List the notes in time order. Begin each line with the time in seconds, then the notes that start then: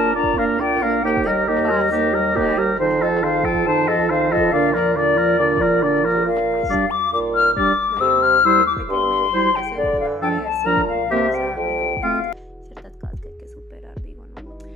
Already playing: A#2 A#3 D4 A#4 A5
0.15 A#2 D4 F4 D5 A#5
0.38 A#3 D4 A#4 F5
0.60 A#2 D4 F4 D5 G5
0.82 A#3 D4 A#4 F5
1.03 D#2 A#3 D#4 G4 G5
1.26 G3 G4 A#4 D#5
1.48 D#2 A#3 D#4 G4 D#5
1.69 G3 G4 A#4
1.91 D#2 A#3 D#4 G4
2.13 G3 G4 A#4
2.35 D#2 A#3 D#4 G4
2.57 G3 G4 A#4
2.79 F2 D#3 D#4 C5
3.01 F3 F4 A4 D#5
3.23 F2 D#3 D#4 C5 F5
3.44 F3 F4 A4 G5
3.66 F2 D#3 D#4 C5 A5
3.87 F3 F4 A4 D#5
4.09 F2 D#3 D#4 C5 F5
4.31 F3 F4 A4 D#5
4.52 A#2 D3 D4 D5 F5
4.74 F3 F4 A#4 D5
4.95 A#2 D3 D4 D5
5.16 F3 F4 A#4
5.39 A#2 D3 D4 D5
5.61 F3 F4 A#4
5.82 A#2 D3 D4 D5
6.04 F3 F4 A#4
6.26 A#2 F5
6.69 G3 D4 D5
6.91 D6
7.13 A#2 D6
7.35 F6
7.56 G3 D4 D5 D6
8.00 C3 E6
8.22 F6
8.45 G3 E4 C5 E6
8.67 D6
8.89 G2 C6
9.33 G3 E4 C5
9.56 G5
9.77 D3 D5
10.00 F5
10.22 F3 D4 A4 G5
10.44 A5
10.66 A#2 F3 D4 A#4 A#5
10.88 F5
11.11 C3 A#3 C4 G4 E5
11.34 G5
11.56 F2 G5
12.03 A3 C4 F4 F5